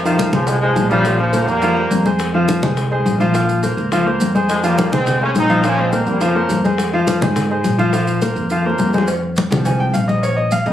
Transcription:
Already playing: upright bass F2
0.04 trombone section C3 D#3, grand piano F3 F4 F5, high bongo, high conga, maracas
0.18 high bongo, high conga, maracas
0.33 upright bass C2, trombone section C#3 F3, grand piano G#3 G#4 C5, high bongo, high conga, low conga, maracas
0.47 trombone section F3 G#3, high bongo, high conga, maracas
0.61 trombone section F3 G#3, grand piano G#3 G#4 C5, high bongo, high conga
0.76 upright bass A#1, high bongo, low bongo, high conga, maracas
0.89 trombone section C#3 G3, grand piano F3 F4 F5, high conga, maracas
1.05 grand piano F3 F4 F5, high bongo, high conga, maracas
1.19 trombone section C#3 F3, high bongo, high conga
1.33 grand piano A#3 A#4 C5, high bongo, high conga, maracas
1.47 upright bass F2, trombone section G3 A#3, high bongo, high conga, maracas
1.62 grand piano F3 F4 F5, high bongo, high conga, maracas
1.77 grand piano A#3 A#4 C5, high bongo, high conga
1.91 upright bass F2, high bongo, low bongo, high conga, maracas
2.05 grand piano G#3 G#4 C5, high conga, maracas
2.19 high bongo, high conga, maracas
2.34 grand piano F3 F4 F5, high bongo, high conga
2.48 high bongo, high conga, maracas
2.62 upright bass C2, grand piano G#3 G#4 C5, high bongo, high conga, low conga, maracas
2.77 high bongo, high conga, maracas
2.91 grand piano G#3 G#4 C5, high bongo, high conga
3.06 upright bass A#1, high bongo, low bongo, high conga, maracas
3.20 grand piano F3 F4 F5, high conga, maracas
3.34 grand piano F3 F4 F5, high bongo, maracas
3.49 high bongo, high conga, maracas
3.63 grand piano A#3 A#4 C5, high bongo, high conga, maracas
3.77 upright bass C#2, high bongo, high conga, maracas
3.92 grand piano F3 F4 F5, high bongo, high conga, maracas
4.06 grand piano A#3 A#4 C5, high bongo, high conga
4.20 upright bass F2, high bongo, low bongo, high conga, maracas
4.35 grand piano G#3 G#4 C5, high conga, maracas
4.49 trombone section F3 G#3, high bongo, high conga, maracas
4.63 grand piano F3 F4 F5, trombone section G3 A#3, high bongo, high conga, maracas
4.78 high bongo, high conga, maracas
4.91 upright bass C2, grand piano G#3 G#4 C5, trombone section G#3 C4, high bongo, high conga, low conga, maracas
5.07 high bongo, high conga, low conga, maracas
5.21 grand piano G#3 G#4 C5, trombone section A#3 C#4, high bongo, high conga
5.35 upright bass A#1, trombone section C4 D#4, high bongo, low bongo, high conga, maracas
5.49 grand piano F3 F4 F5, high conga, maracas
5.64 grand piano F3 F4 F5, trombone section A#3 C#4, high bongo, maracas
5.78 trombone section G#3 C4, high bongo, high conga
5.93 grand piano A#3 A#4 C5, high bongo, high conga, maracas
6.06 upright bass F2, trombone section G3 A#3, high bongo, high conga, maracas
6.21 trombone section C#3 F3, grand piano F3 F4 F5, high bongo, high conga, maracas
6.35 grand piano A#3 A#4 C5, high bongo, high conga
6.50 upright bass F2, high bongo, low bongo, high conga, maracas
6.65 grand piano G#3 G#4 C5, high conga, maracas
6.78 high bongo, high conga, maracas
6.92 grand piano F3 F4 F5, high bongo, high conga
7.07 high bongo, high conga, maracas
7.21 upright bass G#2, grand piano G#3 G#4 C5, high conga, low conga, maracas
7.36 high bongo, high conga, low conga, maracas
7.50 grand piano G#3 G#4 C5, high conga
7.64 upright bass A#1, high bongo, low bongo, high conga, maracas
7.78 grand piano F3 F4 F5, high conga, maracas
7.93 grand piano F3 F4 F5, high bongo, high conga, maracas
8.07 high bongo, high conga, maracas
8.22 grand piano A#3 A#4 C5, high bongo, high conga, maracas
8.36 upright bass F2, high bongo, high conga, maracas
8.50 grand piano F3 F4 F5, high bongo, high conga, maracas
8.65 grand piano A#3 A#4 C5, high conga
8.70 low bongo
8.78 upright bass F2, low bongo, high conga, maracas
8.89 low bongo
8.93 grand piano G#3 G#4 C5, high conga, maracas
8.98 low bongo
9.07 cowbell, high conga, maracas
9.23 high conga
9.36 cowbell, high conga, maracas
9.51 upright bass C2, grand piano F3 G#3 C4, cowbell, high conga, low conga, maracas
9.65 grand piano G#5, cowbell, high conga, low conga, maracas
9.80 grand piano G5, high conga
9.93 upright bass A#1, grand piano F5, cowbell, high conga, maracas
10.08 grand piano D#5, cowbell, high conga, maracas
10.23 grand piano C#5, cowbell, high conga, maracas
10.36 grand piano D#5, high conga
10.51 grand piano F5, cowbell, high conga, maracas
10.66 upright bass F2, grand piano C#3 A#3 C4 D#5, cowbell, high conga, maracas

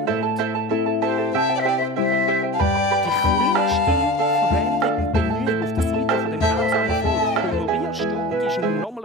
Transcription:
0.07 nylon-string guitar A2, charango E4 A4 C5 E5 A5
0.23 charango E4 A4 A5
0.38 charango E4 A4 C5 E5 A5
0.55 charango E4 A4 A5
0.69 nylon-string guitar A3 C4 E4, charango E4 A4 E5 A5
0.86 charango E4 A4 A5
1.02 charango E4 A4 C5 E5 A5, violin G4, quena C5
1.18 charango E4 A4 A5
1.34 nylon-string guitar C3, charango E4 G4 C5 E5 G5, violin E5, quena A5
1.49 charango E4 C5 G5
1.56 violin D5, quena G5
1.61 violin C5, quena E5
1.65 charango E4 G4 C5 E5 G5, violin D5, quena G5
1.77 violin C5, charango C5 G5, quena E5
1.82 charango E4
1.96 nylon-string guitar G3 C4 E4, charango E4 C5 E5 G5, violin C5, quena E5
2.12 charango E4 C5 G5
2.28 charango E4 G4 C5 E5 G5
2.43 charango E4 C5 G5
2.54 violin F5, quena A5
2.59 nylon-string guitar G2, charango G4 B4 D5 G5 B5, violin D5, quena G5, bombo low
2.75 charango B4 D5 B5
2.91 charango G4 B4 D5 G5 B5
3.07 charango B4 D5 B5, violin G5, quena B5
3.23 nylon-string guitar G3 B3 D4, charango B4 D5 G5 B5, bombo low
3.40 charango B4 D5 B5
3.55 charango G4 B4 D5 G5 B5, violin F5, quena A5, bombo rim
3.71 charango B4 D5 B5, bombo low
3.87 nylon-string guitar D3, charango A4 D5 F5, bombo low
4.03 charango D5 F5
4.18 charango A4 D5 F5, violin F5, quena A5
4.35 charango D5 F5
4.50 nylon-string guitar A3 D4 F4, charango A4 D5 F5, bombo low
4.67 charango D5 F5
4.82 charango A4 D5 F5, bombo rim
4.98 charango D5 F5, bombo low
5.13 nylon-string guitar A2, charango E4 A4 C5 E5 A5, bombo low
5.30 charango E4 A4 A5
5.46 charango E4 A4 C5 E5 A5
5.62 charango E4 A4 A5
5.77 nylon-string guitar A3 C4 E4, charango E4 A4 E5 A5, bombo low
5.94 charango E4 A4 A5
6.09 charango E4 A4 C5 E5 A5, violin G4, quena C5, bombo rim
6.25 charango E4 A4 A5
6.40 nylon-string guitar A2, charango E4 A4 C5 E5 A5, violin E5, quena A5, bombo low
6.57 charango E4 A4 A5, violin C5, quena F5
6.62 quena E5
6.72 charango E4 A4 C5 E5 A5, bombo rim
6.88 charango E4 A4 A5, violin D5, quena G5, bombo low
7.03 nylon-string guitar A3 C4 E4, charango E4 A4 E5 A5, violin E5, quena A5, bombo low
7.20 charango E4 A4 A5
7.36 charango E4 A4 C5 E5 A5, bombo rim
7.51 charango E4 A4 A5, bombo low
7.67 nylon-string guitar E2, charango E4 G#4 B4 E5 G#5
7.83 charango E4 B4 G#5
7.99 nylon-string guitar G#3 B3 E4, charango E4 G#4 B4 E5 G#5
8.15 charango E4 B4 G#5
8.30 nylon-string guitar B2, charango E4 B4 E5 G#5, quena B4
8.46 charango E4 B4 G#5
8.62 nylon-string guitar G#3 E4, charango E4 G#4 B4 E5 G#5, quena C5
8.78 charango E4 B4 G#5

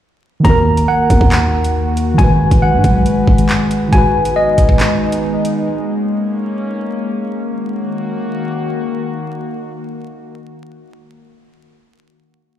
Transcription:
0.40 synth keys D#3 A#3
0.45 808-style bass D#2, ambient pad D#3 A#3 F#4, synth keys F#4, tine electric piano A#5, kick, closed hi-hat
0.49 synth keys A#4
0.77 closed hi-hat
0.88 tine electric piano F#5
1.10 808-style bass D#2, kick, closed hi-hat
1.21 808-style bass D#2, kick
1.32 clap, closed hi-hat
1.64 closed hi-hat
1.97 closed hi-hat
2.14 synth keys D#3 G#3
2.18 808-style bass G#1, ambient pad G#3 B4, synth keys F#4, tine electric piano G#5, kick, closed hi-hat
2.23 synth keys B4
2.51 808-style bass G#1, kick, closed hi-hat
2.62 tine electric piano F#5
2.73 808-style bass G#2
2.84 808-style bass B1, kick, closed hi-hat
3.06 closed hi-hat
3.27 808-style bass G#1, kick
3.38 closed hi-hat
3.49 clap, closed hi-hat
3.71 closed hi-hat
3.88 synth keys D#3 G#3
3.93 ambient pad G#3 B3 D#4, synth keys F#4, tine electric piano G#5, kick, closed hi-hat
3.97 synth keys B4
4.25 closed hi-hat
4.36 tine electric piano D#5
4.58 kick, closed hi-hat
4.69 kick
4.80 clap, closed hi-hat
5.12 closed hi-hat
5.45 closed hi-hat
5.67 ambient pad A#3 C#4
7.40 ambient pad D#3 A#3 F#4

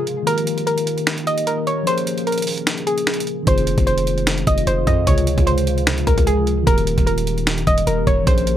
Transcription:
Already playing: tine electric piano C3 C#3 F4 G#4
0.07 closed hi-hat
0.23 tine electric piano D#3 A#3
0.27 ambient pad A#3, tine electric piano G4 A#4, synth pluck A#4, closed hi-hat
0.38 closed hi-hat
0.47 closed hi-hat
0.58 closed hi-hat
0.67 synth pluck A#4, closed hi-hat
0.78 closed hi-hat
0.87 closed hi-hat
0.98 closed hi-hat
1.07 finger snap, snare, closed hi-hat
1.18 closed hi-hat
1.27 synth pluck D#5, closed hi-hat
1.38 closed hi-hat
1.47 synth pluck A#4, closed hi-hat
1.67 synth pluck C#5, closed hi-hat
1.83 tine electric piano F3 C#4, synth pluck C5, closed hi-hat
1.88 tine electric piano G#4 A#4
1.98 closed hi-hat
2.07 closed hi-hat
2.18 closed hi-hat
2.27 synth pluck A#4, closed hi-hat
2.32 closed hi-hat
2.38 closed hi-hat
2.42 closed hi-hat
2.47 open hi-hat
2.58 closed hi-hat
2.67 finger snap, snare, closed hi-hat
2.78 closed hi-hat
2.87 synth pluck G#4, closed hi-hat
2.98 closed hi-hat
3.07 finger snap, snare, closed hi-hat
3.14 closed hi-hat
3.20 closed hi-hat
3.27 closed hi-hat
3.43 tine electric piano D#3 C4
3.47 808-style bass F1, ambient pad F4, tine electric piano F4 G#4, synth pluck C5, kick, closed hi-hat
3.58 closed hi-hat
3.67 closed hi-hat
3.78 808-style bass F1, kick, closed hi-hat
3.87 synth pluck C5, closed hi-hat
3.98 closed hi-hat
4.07 closed hi-hat
4.18 closed hi-hat
4.27 finger snap, snare, closed hi-hat
4.38 closed hi-hat
4.47 808-style bass F1, synth pluck D#5, kick, closed hi-hat
4.58 closed hi-hat
4.67 808-style bass F1, synth pluck C5, closed hi-hat
4.87 808-style bass F2, synth pluck D#5, kick, closed hi-hat
5.03 808-style bass C#2, tine electric piano C3 C#3, kick, closed hi-hat
5.07 tine electric piano F4 G#4, synth pluck C#5
5.18 closed hi-hat
5.27 closed hi-hat
5.38 808-style bass C#2, kick, closed hi-hat
5.47 synth pluck C5, closed hi-hat
5.58 closed hi-hat
5.67 closed hi-hat
5.78 closed hi-hat
5.87 finger snap, snare, closed hi-hat
5.98 closed hi-hat
6.07 808-style bass C#2, synth pluck A#4, kick, closed hi-hat
6.18 808-style bass C#2, kick, closed hi-hat
6.27 synth pluck G#4, closed hi-hat
6.47 closed hi-hat
6.63 tine electric piano D#3 A#3
6.67 808-style bass D#1, tine electric piano G4 A#4, synth pluck A#4, kick, closed hi-hat
6.78 closed hi-hat
6.87 closed hi-hat
6.98 808-style bass D#1, kick, closed hi-hat
7.07 synth pluck A#4, closed hi-hat
7.18 closed hi-hat
7.27 closed hi-hat
7.38 closed hi-hat
7.47 finger snap, snare, closed hi-hat
7.58 closed hi-hat
7.67 808-style bass D#1, synth pluck D#5, kick, closed hi-hat
7.78 closed hi-hat
7.87 808-style bass D#1, synth pluck A#4, closed hi-hat
8.07 808-style bass D#1, synth pluck C#5, kick, closed hi-hat
8.23 808-style bass A#1, tine electric piano F3 C#4, synth pluck C5, kick, closed hi-hat
8.28 tine electric piano G#4 A#4
8.38 closed hi-hat
8.47 closed hi-hat

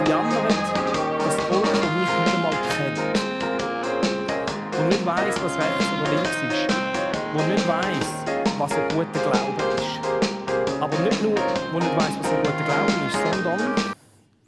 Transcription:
Already playing: string section C4 D#4 G#4, tonewheel organ G#5 D#6
0.06 fingered electric bass D#2, grand piano D#3, tonewheel organ C5 D#5, kick, closed hi-hat
0.30 grand piano G#3 C4 D#4 C5, snare, closed hi-hat
0.50 fingered electric bass F2, string section G#4, snare, closed hi-hat
0.75 grand piano G#3 C4 D#4 G#4, string section A#3 C#4 G4, kick, closed hi-hat
0.86 snare
0.94 fingered electric bass D#2, grand piano D#3, tonewheel organ A#4 D#5 G5 C#6, kick, closed hi-hat
1.19 grand piano G3 C#4 D#4 A#4, closed hi-hat
1.39 fingered electric bass F#1, kick, snare
1.52 snare
1.63 fingered electric bass G1, grand piano G3 C#4 D#4 A#4, snare
1.74 snare
1.82 fingered electric bass G#1, grand piano G#2, string section A#3 C4 F4 G#4, tenor saxophone F4, kick, closed hi-hat
2.07 grand piano G#3 C4 F4 A#4, snare, closed hi-hat
2.26 fingered electric bass A#1, snare, closed hi-hat
2.52 fingered electric bass C2, grand piano G#3 C4 F4 G#4, kick, closed hi-hat
2.62 snare
2.69 fingered electric bass D#2, tenor saxophone D#4, kick, closed hi-hat
2.95 grand piano G#3 C4 F4 A#4, closed hi-hat
3.14 fingered electric bass G#1, tenor saxophone C4, kick, snare, closed hi-hat
3.40 fingered electric bass A1, grand piano G#3 C4 F4 A#4, kick, closed hi-hat
3.58 fingered electric bass A#1, grand piano A#2, string section C#3, tenor saxophone A#3, kick, closed hi-hat
3.83 grand piano A#3 C#4 G#4 C5, tenor saxophone C4, closed hi-hat
4.03 fingered electric bass C#2, snare, closed hi-hat
4.28 fingered electric bass C2, grand piano A#3 C#4 G#4 D#5, kick, closed hi-hat
4.47 fingered electric bass G#1, grand piano G#2, string section F#3 A#3 F4, kick, closed hi-hat
4.72 grand piano A#3 F4 F#4 C5, closed hi-hat
4.91 fingered electric bass B1, kick, snare, closed hi-hat
5.17 fingered electric bass C2, grand piano A#3 F4 F#4 D#5, kick, closed hi-hat
5.29 tenor saxophone E4
5.36 fingered electric bass C#2, grand piano C#3, string section F3 D#4 F4, tenor saxophone F4, kick, closed hi-hat
5.61 grand piano C4 D#4 F4 C#5, snare, closed hi-hat
5.80 fingered electric bass C2, snare, closed hi-hat
6.05 fingered electric bass A#1, grand piano C4 D#4 F4 C#5, kick, closed hi-hat
6.16 snare
6.24 fingered electric bass G#1, tenor saxophone D#4, kick, closed hi-hat
6.49 grand piano C4 D#4 F4 C#5, closed hi-hat
6.69 fingered electric bass C2, tenor saxophone C4, kick, snare, closed hi-hat
6.94 grand piano C4 D#4 F4 C#5, kick, closed hi-hat
7.12 fingered electric bass D#2, grand piano D#3, string section D#3 G#3 C4, tenor saxophone G#3, kick, closed hi-hat
7.37 tenor saxophone C4, grand piano C4 D#4 G#4 D#5, snare, closed hi-hat
7.57 fingered electric bass C2, snare, closed hi-hat
7.82 grand piano C4 D#4 G#4 C5, kick, closed hi-hat
7.93 snare
8.01 fingered electric bass D#2, grand piano D#3, string section F3 C#4, kick, closed hi-hat
8.26 grand piano C#4 F4 G#4 D#5 F5, closed hi-hat
8.46 fingered electric bass F#1, grand piano A#5, kick, snare, closed hi-hat
8.70 fingered electric bass G1, grand piano C#4 F4 G#4 A#4, kick, closed hi-hat
8.89 fingered electric bass G#1, grand piano G#2, string section G#3 A#3 C4 G4, kick, closed hi-hat
9.14 grand piano A#3 G4 G#4 C5, snare, closed hi-hat
9.34 fingered electric bass A#1, clean electric guitar G#4, snare, closed hi-hat
9.59 fingered electric bass C2, grand piano A#3 G4 G#4 C5, clean electric guitar C5, kick, closed hi-hat
9.69 snare
9.77 fingered electric bass D#2, clean electric guitar A#4, kick, closed hi-hat
10.03 grand piano A#3 G4 G#4 C5, closed hi-hat
10.22 fingered electric bass B1, kick, snare, closed hi-hat
10.47 fingered electric bass C2, grand piano A#3 G4 G#4 C5, kick, closed hi-hat
10.66 fingered electric bass C#2, grand piano C#3, string section F3 C4 C#4 D#4, kick, closed hi-hat
10.92 grand piano C4 D#4 F4 C#5, snare, closed hi-hat
11.11 fingered electric bass D#2, snare, closed hi-hat
11.36 fingered electric bass C2, grand piano C4 D#4 F4 C#5, clean electric guitar A#4, kick, closed hi-hat
11.47 snare
11.55 fingered electric bass C#2, clean electric guitar C5, kick, closed hi-hat
11.80 fingered electric bass D#2, grand piano C4 D#4 F4 A#4, clean electric guitar G#4, closed hi-hat
12.00 fingered electric bass C#2, kick, snare, closed hi-hat
12.24 fingered electric bass D2, grand piano C4 D#4 F4 A#4, kick, closed hi-hat
12.44 fingered electric bass D#2, grand piano D#3, string section G#3 A#3, tenor saxophone F4, kick, closed hi-hat
12.69 grand piano G#3 C#4 D#4 A#4, snare, closed hi-hat
12.88 fingered electric bass C#2, snare, closed hi-hat
13.14 fingered electric bass C2, grand piano G#3 C#4 D#4 G#4, kick, closed hi-hat
13.24 snare
13.32 fingered electric bass A#1, tenor saxophone D#4, kick, closed hi-hat
13.58 grand piano G#3 C#4 D#4 A#4, closed hi-hat
13.67 tenor saxophone G4
13.77 fingered electric bass F#1, kick, snare, closed hi-hat

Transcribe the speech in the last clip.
jammert das Volk, das mich nicht einmal kennt wo nicht weiß, was rechts oder links ist, wo nicht weiß, was ein guter Glaube ist. Aber nicht nur, wo nicht weiß, was ein guter Glauben ist, sondern